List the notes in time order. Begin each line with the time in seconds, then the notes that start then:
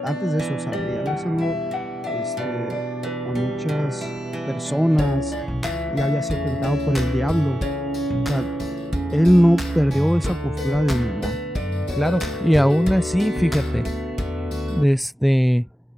Already playing: B2 B3
0.06 D4 D5
0.39 E3
0.72 G3 D5
1.06 B2 F#5
1.38 E4 E5
1.71 E3 F#5
2.04 D4 E5
2.37 B2 D5
2.70 D4 D5
3.03 E3 B4
3.35 G3
3.69 B2
4.01 E4
4.33 E3
4.66 D4
4.98 C#2 C#3 C#5, kick, tambourine
5.32 C#4 D5, tambourine
5.48 B1
5.64 C#2 E3 E5, clap, tambourine
5.97 C#2 A3 E5, tambourine
6.30 E2 C#3, kick, tambourine
6.47 tambourine
6.63 D2 E4 C#5, tambourine
6.80 tambourine
6.95 C#2 E3 B4, clap, tambourine
7.28 F#2 C#4 A4, tambourine
7.61 C#2 C#3 C#5, kick, tambourine
7.94 C#4, tambourine
8.10 B1
8.27 C#2 E3, clap, tambourine
8.60 C#2 A3, tambourine
8.77 tambourine
8.93 E2 C#3, kick, tambourine
9.10 tambourine
9.25 D2 E4, tambourine
9.58 C#2 E3, clap, tambourine
9.91 F#2 C#4, tambourine
10.07 tambourine
10.24 D2 D3 A4, kick, tambourine
10.57 B3 B4, tambourine
10.74 C#2
10.90 D2 A3, clap, tambourine
11.22 D2 A3 B4, tambourine
11.55 F#2 D3 D5, kick, tambourine
11.72 tambourine
11.87 E2 F#4, tambourine
11.89 C#5, tambourine
12.05 B4, tambourine
12.20 D2 A3, clap, tambourine
12.54 G2 B3 G4, tambourine
12.70 F#4, tambourine
12.86 D2 D3, kick, tambourine
13.20 B3, tambourine
13.36 C#2
13.52 D2 A3, clap, tambourine
13.85 D2 A3, tambourine
14.18 E2 D3, kick, tambourine
14.51 D2 F#4, tambourine
14.68 tambourine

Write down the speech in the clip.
antes de eso, o sea, de haber sanado este, a muchas personas y había sido tentado por el diablo, o sea, él no perdió esa postura de humildad. Claro, y aún así, fíjate, este